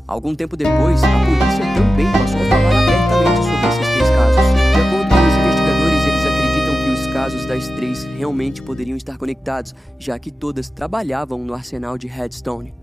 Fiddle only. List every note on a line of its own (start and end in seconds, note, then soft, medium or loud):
1.03 1.24 G#4 medium
1.23 1.42 F#4 medium
1.40 1.60 G4 medium
1.60 1.79 F4 medium
1.77 1.95 D#4 medium
1.96 2.15 F4 medium
2.14 2.33 G4 medium
2.33 2.52 A#4 medium
2.51 2.72 C5 medium
2.71 2.90 D#5 loud
2.88 3.07 D5 medium
3.08 3.27 C5 medium
3.25 3.45 A#4 medium
3.46 3.64 G#4 medium
3.62 3.84 A#4 medium
3.82 4.01 D5 loud
3.99 4.55 C5 loud
4.55 4.74 D5 medium
4.73 5.02 D#5 medium
5.10 8.09 D#5 loud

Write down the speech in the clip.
Algum tempo depois, a polícia também passou a falar abertamente sobre esses três casos. De acordo com os investigadores, eles acreditam que os casos das três realmente poderiam estar conectados, já que todas trabalhavam no arsenal de Headstone.